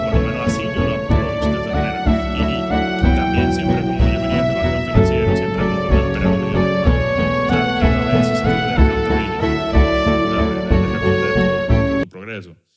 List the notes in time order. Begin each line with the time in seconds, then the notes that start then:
Already playing: C#3 A3 E5
0.12 E1 E2 A3 C#4 A4 B4 C#5, taiko
0.45 E1 E2 A3 C#4 A4 B4
0.77 E1 E2 A3 C#4 A4 B4
1.09 D2 F#3 A3 D4 E4 F#4 D5, taiko
1.41 D2 A3 D4 E4 F#4
1.74 D2 A3 D4 E4 F#4 F#5
2.06 D2 A3 D4 E4 F#4 E5, taiko
2.38 D2 A3 D4 E4 F#4
2.70 D2 A3 D4 E4 F#4 F#5
3.02 E1 E2 F#3 B3 E4 F#4 G5, taiko
3.35 E1 E2 F#3 B3 E4 F#4
3.67 E1 E2 F#3 B3 E4 F#4
3.98 E1 E2 F#3 B3 E4 F#4 E5, taiko
4.31 E1 E2 F#3 B3 E4 F#4
4.62 E1 E2 F#3 B3 E4 F#4
4.94 F#1 F#2 C#3 F#3 A3 C#4 A4, taiko
5.26 F#1 F#2 F#3 A3 C#4 A4
5.58 F#1 F#2 F#3 A3 C#4 A4 D5
5.89 F#1 F#2 F#3 A3 C#4 A4 C#5, taiko
6.22 F#1 F#2 F#3 A3 C#4 A4
6.54 F#1 F#2 F#3 A3 C#4 A4 D5
6.86 E1 E2 A3 B3 C#4 A4 C#5, taiko
7.18 E1 E2 A3 B3 C#4 A4
7.50 E1 E2 A3 B3 C#4 A4 F#5
7.81 E1 E2 A3 B3 C#4 A4 E5, taiko
8.13 E1 E2 A3 B3 C#4 A4
8.45 E1 E2 A3 B3 C#4 A4 F#5
8.77 D2 F#3 A3 E4 F#4 A4, taiko
9.09 D2 A3 E4 F#4 A4
9.41 D2 A3 E4 F#4 A4 E5
9.73 D2 A3 E4 F#4 A4 D5, taiko
10.05 D2 A3 E4 F#4 A4
10.37 D2 A3 E4 F#4 A4
10.70 F#1 F#2 A3 F#4 A4 C#5, taiko
11.02 F#1 F#2 A3 F#4 A4
11.35 F#1 F#2 A3 F#4 A4
11.69 A1 A2 G3 A3 C#4 E4 G4 A4 C#5, taiko